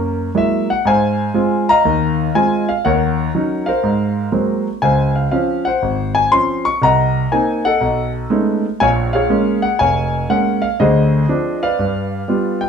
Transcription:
0.00 0.28 F#2 medium
0.00 0.28 A#3 medium
0.35 0.69 F#3 soft
0.35 0.69 G#3 soft
0.35 0.69 A#3 soft
0.35 0.69 E4 medium
0.35 0.67 E5 medium
0.70 0.86 F#5 medium
0.85 1.28 G#2 medium
0.85 1.81 C5 medium
0.85 1.69 F5 medium
0.85 1.70 G#5 medium
1.34 1.69 G#3 medium
1.34 1.69 C4 medium
1.34 1.69 F4 medium
1.69 2.64 D#5 medium
1.69 2.64 F5 medium
1.69 2.37 A#5 medium
1.85 2.27 D#2 medium
1.85 2.28 D#3 medium
2.35 2.69 G#3 soft
2.35 2.69 C4 soft
2.35 2.69 F4 medium
2.35 2.68 G#5 medium
2.69 2.85 F5 medium
2.85 3.27 D#2 medium
2.85 3.67 A#4 medium
2.85 3.80 C#5 medium
2.85 3.69 F#5 medium
3.35 3.68 F#3 soft
3.35 3.68 C#4 soft
3.35 3.68 D#4 medium
3.66 4.62 A#4 soft
3.66 4.62 C5 medium
3.66 4.29 F5 medium
3.83 4.26 G#2 medium
4.32 4.67 F#3 soft
4.32 4.67 G#3 soft
4.32 4.67 A#3 soft
4.32 4.67 C4 soft
4.82 5.25 C#2 medium
4.82 5.66 C5 soft
4.82 5.14 F5 soft
4.82 5.12 G#5 medium
5.16 5.30 F5 medium
5.31 5.66 F3 medium
5.31 5.67 C4 soft
5.31 5.67 C#4 medium
5.31 5.62 F5 medium
5.65 6.61 C5 medium
5.65 6.11 F#5 medium
5.82 6.25 G#1 medium
6.15 6.32 G#5 medium
6.32 6.66 F3 soft
6.32 6.66 C4 soft
6.32 6.66 C#4 soft
6.32 6.65 C6 medium
6.65 6.82 C#6 medium
6.82 7.24 C2 medium
6.82 7.65 D#5 medium
6.82 7.64 F#5 medium
6.82 7.33 A#5 medium
7.32 7.66 A#3 medium
7.32 7.66 C4 soft
7.32 7.66 D#4 medium
7.32 7.62 G#5 medium
7.65 8.60 A4 medium
7.65 8.60 D#5 soft
7.65 8.10 F#5 medium
7.81 8.24 B1 medium
8.30 8.64 G#3 soft
8.30 8.65 A3 soft
8.30 8.65 B3 soft
8.30 8.65 C#4 soft
8.30 8.65 D#4 medium
8.80 9.23 A#1 medium
8.80 9.14 C#5 medium
8.80 9.12 F5 medium
8.80 8.88 G#5 medium
9.13 10.09 G#4 medium
9.13 9.79 C#5 medium
9.13 9.64 F5 medium
9.30 9.64 G#3 medium
9.30 9.64 A#3 soft
9.30 9.65 C#4 medium
9.62 9.78 F#5 medium
9.79 10.23 F1 medium
9.79 10.75 C#5 medium
9.79 10.60 F5 medium
9.79 10.30 G#5 medium
10.30 10.64 G#3 soft
10.30 10.64 A#3 soft
10.30 10.64 C#4 medium
10.30 10.63 F#5 medium
10.62 10.79 F5 medium
10.80 11.22 D2 medium
10.80 11.22 D3 medium
10.80 11.75 G#4 medium
10.80 11.75 C5 medium
10.80 11.64 D#5 medium
11.29 11.63 F3 medium
11.29 11.63 C4 soft
11.29 11.63 D4 medium
11.63 12.57 B4 medium
11.63 12.57 D5 medium
11.63 12.57 F5 medium
11.79 12.21 G2 medium
12.28 12.62 G3 soft
12.28 12.62 B3 soft
12.28 12.63 F4 soft
12.61 12.68 G5 medium

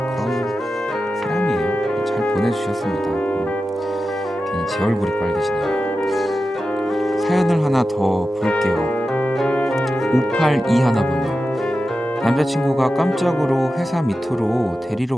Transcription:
0.00 0.23 C3 medium
0.00 0.28 C3 medium
0.00 0.86 G#3 soft
0.00 0.87 C4 soft
0.00 0.28 D#4 medium
0.00 0.88 D#4 soft
0.26 0.56 G#2 medium
0.26 0.62 G#2 medium
0.26 0.45 F4 medium
0.43 0.61 D#4 medium
0.59 0.93 A#2 medium
0.59 0.90 A#2 soft
0.59 0.94 C5 medium
0.88 1.83 G#3 soft
0.88 1.84 C4 soft
0.88 1.85 D#4 soft
0.92 2.79 G#2 soft
0.92 2.79 G#2 medium
0.92 1.26 A#4 medium
1.25 1.58 G#4 medium
1.57 1.87 G4 medium
1.83 2.77 A#3 soft
1.83 2.78 C#4 soft
1.88 2.19 F4 medium
2.20 2.37 G#4 medium
2.36 2.51 G4 medium
2.51 2.82 F4 medium
2.79 4.66 A#3 soft
2.79 4.66 C#4 soft
2.79 4.67 D#4 soft
2.79 3.15 D#4 medium
2.83 4.68 G2 medium
3.13 3.45 F4 medium
3.46 3.60 G4 medium
3.78 4.07 D#4 medium
4.07 4.27 G4 medium
4.25 4.41 F4 medium
4.39 4.70 C#5 medium
4.68 5.60 G#3 soft
4.68 5.61 C4 soft
4.68 5.62 D#4 soft
4.68 4.85 C5 medium
4.72 5.67 G#2 medium
4.72 5.61 G#2 medium
5.03 5.37 A#4 medium
5.35 5.66 G#4 medium
5.61 6.53 A#3 soft
5.61 6.54 C#4 soft
5.61 6.55 D#4 soft
5.61 5.96 G4 medium
5.65 6.54 G2 medium
5.65 6.42 G2 medium
5.96 6.11 A#4 medium
6.11 6.27 G#4 medium
6.28 6.61 G4 medium
6.55 8.39 G#3 soft
6.55 8.39 C4 soft
6.55 8.40 D#4 medium
6.59 8.41 G#2 medium
6.59 6.92 F4 medium
6.90 7.22 G4 medium
7.21 7.52 G#4 medium
8.41 9.33 G#3 soft
8.41 9.34 C4 soft
8.41 9.35 D#4 medium
8.41 8.78 A#4 loud
8.45 8.73 G#2 medium
8.45 8.74 G#2 medium
8.76 9.04 A#2 medium
8.76 9.07 A#2 medium
8.76 9.10 G#4 medium
9.08 9.38 C3 medium
9.08 9.36 C3 medium
9.08 9.39 G4 loud
9.35 9.70 C#3 medium
9.35 9.67 G#3 soft
9.35 10.28 C#4 medium
9.35 10.29 F4 soft
9.35 9.69 F4 medium
9.40 9.67 C#3 medium
9.69 10.00 C3 medium
9.69 9.98 C3 medium
9.69 9.88 A#4 loud
9.86 10.01 G#4 medium
10.00 10.31 G#2 medium
10.00 10.29 G#2 medium
10.00 10.31 A#4 medium
10.30 10.62 A#2 medium
10.30 10.61 A#2 medium
10.30 11.22 C#4 soft
10.30 11.23 F4 soft
10.30 10.46 C5 loud
10.64 10.94 C3 medium
10.64 10.92 C3 medium
10.64 10.96 A#4 medium
10.95 11.23 C#3 medium
10.95 11.26 C#3 medium
10.95 11.26 G#4 medium
11.22 12.15 A#3 soft
11.22 12.16 C4 soft
11.22 12.16 E4 soft
11.26 11.54 C3 medium
11.26 11.60 C3 medium
11.26 11.60 E4 medium
11.57 11.85 G#2 medium
11.57 11.89 G#2 medium
11.57 11.75 F4 medium
11.73 11.90 E4 medium
11.88 12.17 A#2 medium
11.88 12.20 A#2 medium
11.88 12.20 C5 medium
12.16 13.11 G#3 soft
12.16 13.12 F4 soft
12.20 13.12 C#3 medium
12.20 13.18 C#3 medium
12.20 12.35 A#4 medium
12.53 12.67 G#4 medium
12.85 13.19 G4 medium
13.12 14.10 A#3 soft
13.12 14.11 C4 soft
13.12 14.11 E4 soft
13.16 13.99 C3 medium
13.16 14.12 C3 soft
13.16 13.84 F4 medium
13.82 14.14 E4 medium
14.11 15.00 G#3 soft
14.11 15.00 C4 soft
14.11 15.00 F4 soft
14.11 15.00 F4 medium
14.15 15.00 F2 soft
14.15 15.00 F2 medium

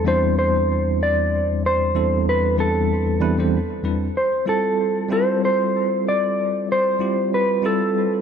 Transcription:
0.04 1.91 E2 medium
0.04 1.92 G3 medium
0.04 1.92 C4 medium
0.04 1.92 D4 medium
0.04 1.93 E4 medium
0.04 1.93 C5 medium
0.04 0.36 C5 medium
0.39 0.97 C5 medium
1.03 1.66 D5 medium
1.66 2.29 C5 medium
1.94 2.55 E2 medium
1.94 2.55 G3 medium
1.94 2.55 C4 medium
1.94 2.55 D4 medium
1.94 2.56 E4 medium
1.94 2.56 A4 medium
2.29 2.60 B4 medium
2.57 3.18 E2 medium
2.57 3.19 G3 medium
2.57 3.19 C4 medium
2.57 3.19 D4 medium
2.57 3.19 E4 medium
2.57 3.82 A4 medium
2.57 3.19 B4 medium
3.20 3.35 E2 medium
3.20 3.36 G3 medium
3.20 3.36 C4 medium
3.20 3.36 D4 medium
3.20 3.36 E4 medium
3.20 3.36 B4 medium
3.38 3.58 E2 medium
3.38 3.58 G3 medium
3.38 3.58 C4 medium
3.38 3.58 D4 medium
3.38 3.58 E4 medium
3.38 3.59 C5 medium
3.83 4.06 E2 medium
3.83 4.06 G3 medium
3.83 4.06 C4 medium
3.83 4.07 D4 medium
3.83 4.07 E4 medium
3.83 4.07 B4 medium
4.17 4.46 C5 medium
4.46 5.07 G3 medium
4.46 5.07 C4 medium
4.46 5.08 E4 medium
4.46 5.08 F4 medium
4.46 5.08 A4 medium
4.46 5.12 A4 medium
5.09 6.96 G3 medium
5.09 6.97 C4 medium
5.09 6.97 E4 medium
5.09 6.98 F4 medium
5.09 6.98 A4 medium
5.09 5.44 C5 medium
5.45 6.08 C5 medium
6.08 6.72 D5 medium
6.72 7.34 C5 medium
6.99 7.60 G3 medium
6.99 7.60 C4 medium
6.99 7.61 E4 medium
6.99 7.61 F4 medium
6.99 7.61 G4 medium
7.34 7.66 B4 medium
7.62 8.21 G3 medium
7.62 8.21 C4 medium
7.62 8.21 E4 medium
7.62 8.21 F4 medium
7.62 8.21 A4 medium

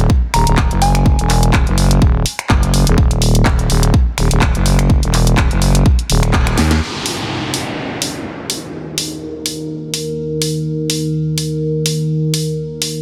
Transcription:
0.10 kick loud
0.34 0.45 D#1 medium
0.34 0.54 A#5 medium
0.34 finger snap medium
0.34 open hi-hat loud
0.47 0.69 D#1 loud
0.47 closed hi-hat medium
0.57 kick loud
0.57 clap loud
0.71 1.17 F#1 loud
0.71 closed hi-hat soft
0.82 1.49 G#5 medium
0.82 open hi-hat loud
0.95 finger snap medium
0.95 closed hi-hat medium
1.06 kick loud
1.19 1.52 E1 loud
1.19 closed hi-hat medium
1.29 clap soft
1.29 open hi-hat loud
1.43 closed hi-hat medium
1.53 kick loud
1.53 clap loud
1.67 2.00 F#1 medium
1.67 closed hi-hat soft
1.78 open hi-hat medium
1.91 closed hi-hat medium
2.02 2.24 D#1 loud
2.02 kick loud
2.26 open hi-hat loud
2.39 finger snap medium
2.39 closed hi-hat medium
2.49 2.85 F#1 loud
2.49 kick loud
2.49 clap loud
2.63 closed hi-hat medium
2.74 open hi-hat loud
2.87 2.96 E1 loud
2.87 closed hi-hat medium
2.98 kick loud
3.11 closed hi-hat medium
3.22 open hi-hat loud
3.35 closed hi-hat medium
3.45 3.68 D#1 medium
3.45 kick loud
3.45 clap loud
3.59 closed hi-hat soft
3.70 3.92 D#1 loud
3.70 open hi-hat loud
3.83 closed hi-hat medium
3.94 kick loud
4.18 4.29 D#1 medium
4.18 finger snap medium
4.18 open hi-hat loud
4.31 4.53 D#1 medium
4.31 closed hi-hat medium
4.41 kick loud
4.41 clap loud
4.55 5.01 F#1 loud
4.55 closed hi-hat medium
4.66 open hi-hat loud
4.79 finger snap medium
4.79 closed hi-hat medium
4.90 kick loud
5.03 5.36 E1 medium
5.03 closed hi-hat medium
5.13 clap soft
5.13 open hi-hat loud
5.27 closed hi-hat medium
5.37 kick loud
5.37 clap loud
5.51 5.84 F#1 medium
5.51 closed hi-hat soft
5.62 open hi-hat loud
5.75 closed hi-hat medium
5.86 kick loud
5.99 closed hi-hat soft
6.10 6.56 D#1 medium
6.10 open hi-hat loud
6.23 finger snap medium
6.23 closed hi-hat medium
6.33 kick loud
6.33 clap loud
6.47 finger snap medium
6.47 closed hi-hat medium
6.58 6.80 D#2 loud
6.58 snare medium
6.58 open hi-hat loud
6.71 snare medium
6.71 closed hi-hat medium
6.82 13.01 D#3 medium
6.82 13.01 D#4 medium
6.82 13.01 A#4 medium
6.82 downlifter medium
7.06 open hi-hat medium
7.54 open hi-hat medium
8.02 open hi-hat medium
8.50 open hi-hat loud
8.98 open hi-hat loud
9.46 open hi-hat medium
9.94 open hi-hat loud
10.42 open hi-hat medium
10.90 open hi-hat loud
11.38 open hi-hat loud
11.86 open hi-hat loud
12.34 open hi-hat loud
12.82 open hi-hat loud

